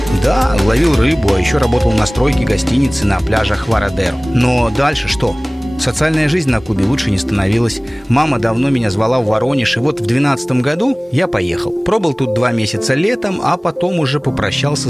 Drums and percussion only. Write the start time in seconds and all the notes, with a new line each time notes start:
0.07 open hi-hat, shaker
0.15 ride, shaker
0.24 closed hi-hat, ride, shaker
0.33 snare
0.42 kick, closed hi-hat, ride, shaker
0.59 snare, clap, closed hi-hat, ride
0.67 snare, ride
0.76 snare, open hi-hat, ride, shaker
0.85 snare, clap
0.94 kick, closed hi-hat, ride
1.11 kick, closed hi-hat, ride
1.28 snare, closed hi-hat, ride
1.37 ride
1.46 closed hi-hat, ride
1.62 closed hi-hat, ride
1.72 snare
1.80 kick, closed hi-hat, ride
1.89 snare
1.97 snare, closed hi-hat, ride
2.07 snare
2.15 closed hi-hat, ride
2.23 ride
2.32 kick, closed hi-hat, ride
2.50 closed hi-hat, ride
2.59 snare
2.67 snare, closed hi-hat, ride
2.85 closed hi-hat, ride
3.02 closed hi-hat, ride
3.11 snare
3.19 kick, closed hi-hat, ride
3.37 snare, closed hi-hat, ride
3.45 snare, ride
3.53 snare, closed hi-hat, ride
3.62 snare, ride
3.71 kick, closed hi-hat, ride
3.88 kick, closed hi-hat, ride
4.06 snare, closed hi-hat, ride
4.15 ride
4.23 closed hi-hat, ride
4.41 closed hi-hat, ride
4.50 snare
4.58 kick, closed hi-hat, ride
4.67 snare
4.75 snare, closed hi-hat, ride
4.84 snare
4.93 closed hi-hat, ride
5.02 ride
5.10 kick, closed hi-hat, ride
5.27 closed hi-hat, ride
5.36 snare
5.45 snare, closed hi-hat, ride
5.62 closed hi-hat, ride
5.79 closed hi-hat, ride
5.88 snare
5.96 kick, closed hi-hat, ride
6.14 snare, closed hi-hat, ride
6.30 closed hi-hat, ride
6.40 snare
6.48 kick, closed hi-hat, ride
6.66 kick, closed hi-hat, ride
6.83 snare, closed hi-hat, ride
6.92 ride
7.00 closed hi-hat, ride
7.18 closed hi-hat, ride
7.27 snare
7.35 kick, closed hi-hat, ride
7.44 snare
7.52 snare, closed hi-hat, ride
7.62 snare
7.70 closed hi-hat, ride
7.78 ride
7.87 kick, closed hi-hat, ride
8.05 closed hi-hat, ride
8.14 snare
8.22 snare, closed hi-hat, ride
8.39 closed hi-hat, ride
8.56 closed hi-hat, ride
8.65 snare
8.74 kick, closed hi-hat, ride
8.91 snare, closed hi-hat, ride
8.99 snare, ride
9.08 snare, closed hi-hat, ride
9.17 snare, ride
9.26 kick, closed hi-hat, ride
9.43 kick, closed hi-hat, ride
9.60 snare, closed hi-hat, ride
9.69 ride
9.77 closed hi-hat, ride
9.95 closed hi-hat, ride
10.05 snare
10.12 kick, closed hi-hat, ride
10.21 snare
10.30 snare, closed hi-hat, ride
10.39 snare
10.47 closed hi-hat, ride
10.57 ride
10.65 kick, closed hi-hat, ride
10.82 kick, closed hi-hat, ride
10.91 snare
10.99 snare, closed hi-hat, ride
11.17 closed hi-hat, ride
11.34 closed hi-hat, ride
11.42 snare
11.51 kick, closed hi-hat, ride
11.69 snare, closed hi-hat, ride
11.77 ride
11.86 closed hi-hat, ride